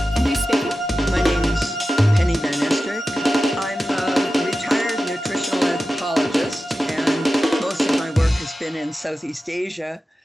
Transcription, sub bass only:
Already playing: G#1
0.17 C#2
0.35 F#1
0.89 G#1
1.16 G#1
1.98 G#2
2.16 B1
2.26 G#1
8.16 A#1

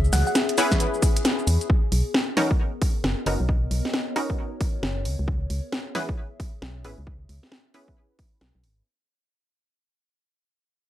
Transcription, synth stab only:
0.58 B3 C#4 E4 G#4 B4
2.37 B3 C#4 D#4 F#4 A#4
3.27 B3 C#4 D#4 F#4 A#4
4.16 B3 C#4 D#4 F#4 A#4
5.95 B3 C#4 E4 G#4 B4
6.85 B3 C#4 E4 G#4 B4
7.74 B3 C#4 E4 G#4 B4

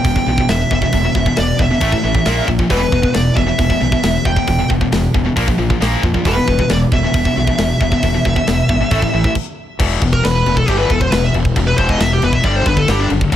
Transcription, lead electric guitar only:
Already playing: G5
0.49 E5
0.73 E5
1.39 D5
1.62 E5
2.71 B4
3.14 D5
3.36 E5
4.25 G5
6.28 B4
6.71 D5
6.94 E5
10.13 A#4
10.24 B4
10.57 A4
10.68 G4
10.78 B4
10.91 A4
11.01 C5
11.12 B4
11.24 E5
11.67 B4
11.77 C5
11.90 D#5
12.01 E5
12.13 G4
12.24 B4
12.33 E5
12.44 D5
12.56 C5
12.67 B4
12.78 A4
12.90 G4
13.00 D4

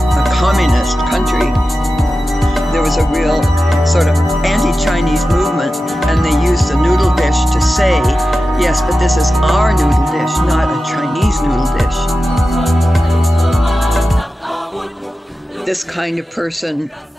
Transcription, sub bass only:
Already playing: B1
0.83 F#1
1.12 F#1
1.99 E1
3.14 E1
3.43 E2
4.29 E1
6.03 B1
6.60 B1
7.75 B1
8.04 F#1
8.91 B1
10.35 B1
11.22 E1
12.37 E1
12.66 E2
13.53 A1

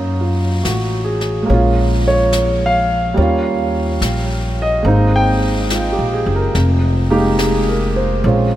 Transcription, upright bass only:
Already playing: F#2
0.65 A1
1.50 A#1
3.17 D#2
4.01 A#1
4.85 G#1
5.99 A#1
6.26 F#1
6.55 F1
8.24 A#1

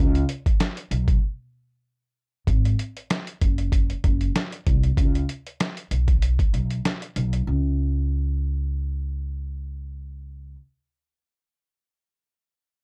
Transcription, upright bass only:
Already playing: C#2
0.91 B1
2.47 G#1
3.42 F#1
4.04 F#1
4.67 C2
4.97 C#2
5.91 B1
6.53 B1
7.16 B1
7.47 C#2

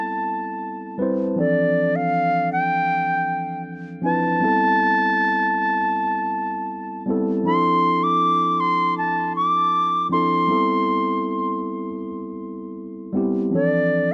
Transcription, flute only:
Already playing: A5
1.38 D5
1.96 F5
2.53 G5
4.04 A5
7.46 C6
8.04 D6
8.60 C6
8.98 A5
9.36 D6
10.12 C6
13.55 D5

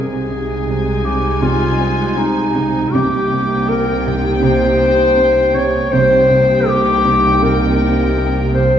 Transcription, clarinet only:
Already playing: G#4
1.05 G4
1.42 F4
2.18 D#4
2.92 G4
3.69 A#4
4.44 C5
5.54 C#5
5.92 C5
6.68 G4
7.43 A#4
8.54 C5

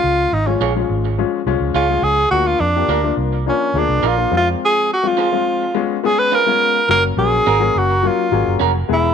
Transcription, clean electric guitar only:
0.61 F4 G#4 C#5
1.74 F4 G#4 C#5
2.89 F4 A#4 D5
4.03 F4 A#4 D5
5.17 F4 G#4 C5
6.32 C#4 F4 B4
7.46 C#4 F#4 A#4
8.60 C#4 F#4 A#4

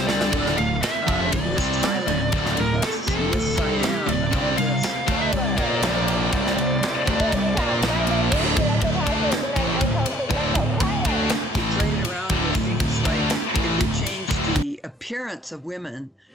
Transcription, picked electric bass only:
Already playing: C2
0.33 D1
0.58 D1
1.08 F1
1.33 D1
1.59 C2
1.83 muted picked electric bass stroke
2.08 D1
2.33 D1
2.58 D1
3.08 F1
3.33 D1
3.58 C2
3.83 muted picked electric bass stroke
4.08 D1
4.34 C2
4.57 C2
5.08 D2
5.33 C2
5.58 A#2
5.82 A#1
6.33 C2
6.57 C2
7.08 D2
7.33 C2
7.58 A#2
7.81 A#1
8.32 D1
8.57 D1
8.82 D1
9.07 D2
9.56 A1
9.81 D1
10.30 D1
10.55 D1
10.81 D1
11.06 D2
11.55 A1
11.80 D1
12.30 D1
12.55 D1
12.81 D1
13.06 D2
13.56 A1
13.81 D1
14.31 D1
14.56 D1

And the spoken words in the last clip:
So there were uh, Miss Thailand contests, Miss Siam, and all this. Miss Thailand! My name is Jirakapa He played around with things like if we change the appearance of women,